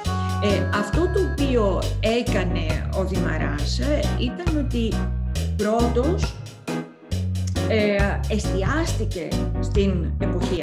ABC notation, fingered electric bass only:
X:1
M:4/4
L:1/16
Q:1/4=68
K:F#mix
V:1 name="Fingered electric bass" clef=bass
F,,2 F,, z C,,2 A,,,2 =G,,, z =A,,, G,,, =D,,2 A,,,2 | B,,,2 B,,, z A,,,2 B,,,2 E,, z C,, D,, z4 | F,,2 F,, z C,,2 A,,,2 =G,,, z =A,,, G,,, =D,,2 A,,,2 |]